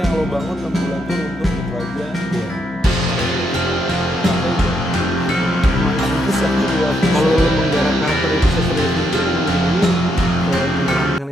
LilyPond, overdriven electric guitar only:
\new Staff \with { instrumentName = "Overdriven electric guitar" } { \clef bass \time 4/4 \key f \major \tempo 4 = 86 r1 | <f, c f>8 <f, c f>8 <f, c f>8 <f, c f>8 <f, c f>8 <f, c f>8 <f, c f>8 <f, c f>8 | <c g c'>8 <c g c'>8 <c g c'>8 <c g c'>8 <c g c'>8 <c g c'>8 <c g c'>8 <c g c'>8 | <f, c f>8 <f, c f>8 <f, c f>8 <f, c f>8 <f, c f>8 <f, c f>8 <f, c f>8 <f, c f>8 | }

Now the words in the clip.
yang lo bangun 6 bulan tuh runtuh gitu aja iya dengan sebanyak tepuk tangan. Heeh. Rasanya gimana? emang Rasanya gimana? kalau lu menggarap karakter itu seserius mungkin emang jadinya semenyeramkan